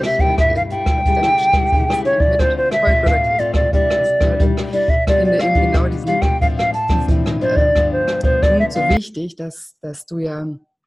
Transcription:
Already playing: C3
0.03 E5, cross-stick, closed hi-hat
0.19 G3 A3 E4 G5, kick, closed hi-hat
0.38 G2 E5, kick, cross-stick, closed hi-hat
0.55 F5, closed hi-hat
0.70 G3 A3 E4 G5, closed hi-hat
0.86 kick, cross-stick, closed hi-hat
1.05 C#3 G3 A3 E4, kick, closed hi-hat
1.23 cross-stick, closed hi-hat
1.37 closed hi-hat
1.53 G3 A3 E4, kick, cross-stick, closed hi-hat
1.72 C#3, kick, closed hi-hat
1.90 G3 A3 E4, cross-stick
2.05 C#5, closed hi-hat
2.20 D5, kick
2.39 D3 A3 C4 F4 C5, kick, cross-stick, closed hi-hat
2.58 C5
2.71 E5, cross-stick, closed hi-hat
2.87 A3 C4 F4, kick, closed hi-hat
3.06 A2 F5, kick, cross-stick, closed hi-hat
3.24 closed hi-hat
3.38 A3 C4 F4 D5, closed hi-hat
3.54 D5, kick, cross-stick, closed hi-hat
3.73 C3 G3 D4 E4 D5, kick, closed hi-hat
3.91 cross-stick
4.05 closed hi-hat
4.21 G3 D4 E4, kick, cross-stick, closed hi-hat
4.40 G3, kick, closed hi-hat
4.57 cross-stick
4.72 G3 D4 E4 D5, closed hi-hat
4.88 E5, kick
5.07 B2 G3 D4 F4 D5, kick, cross-stick, closed hi-hat
5.25 D5, closed hi-hat
5.39 F5, cross-stick, closed hi-hat
5.55 G3 D4 F4, kick, closed hi-hat
5.74 B2, kick, cross-stick, closed hi-hat
5.92 closed hi-hat
6.06 G3 D4 F4 F5, closed hi-hat
6.22 G5, kick, cross-stick, closed hi-hat
6.41 A2 F3 C4 D4 F5, kick, closed hi-hat
6.58 F5, cross-stick, closed hi-hat
6.74 A5, closed hi-hat
6.89 F3 C4 D4, kick, cross-stick, closed hi-hat
7.08 A2, kick, closed hi-hat
7.26 cross-stick
7.41 F3 C4 D4 C5, closed hi-hat
7.56 D5, kick
7.75 G2 F3 B3 D4, kick, cross-stick, closed hi-hat
7.93 C5
8.08 cross-stick, closed hi-hat
8.23 F3 B3 D4 C5, kick, closed hi-hat
8.42 D3 D5, kick, cross-stick, closed hi-hat
8.60 E5, closed hi-hat
8.74 F3 B3 D4 F5, closed hi-hat
8.90 kick, cross-stick, closed hi-hat

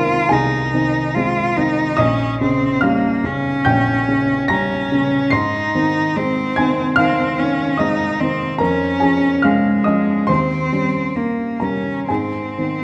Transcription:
Already playing: C2 D#3 G#3 C4 F4 A#4 C5 A#5 C6
0.29 C2 D#4 G#4 G#5
0.74 D#3 C4
1.15 G#3 C4 F4
1.57 D#3 C4 D#4
1.97 A#1 C#4 D#5 D#6
2.41 C#3 C4 C#4
2.81 G3 A#3 C#4 F5 F6
3.24 C#3 C#4
3.65 A#1 G5 G6
4.08 C#3 C#4
4.48 G3 C#4 A#5 A#6
4.92 C#3 C#4
5.30 G#2 D#4 C6 C7
5.75 D#3 C4
6.16 G#3 C4
6.56 D#3 C4 G#5 G#6
6.96 D#3 C4 F5 F6
7.39 D#3 C4 C#4
7.77 G#3 C4 D#4 D#5 D#6
8.20 D#3 C4
8.58 F2 C#4 A#4 A#5
9.00 F3 C#4 G#4 G#5
9.42 G#3 C#4 F5 F6
9.84 F3 C#4 D#5 D#6
10.27 D#2 C4 C5 C6
10.72 G3 C#4
11.16 A#3 C#4
11.60 G3 C#4 A#4 A#5
12.09 G#2 C4 G#4 G#5
12.58 D#3 C4

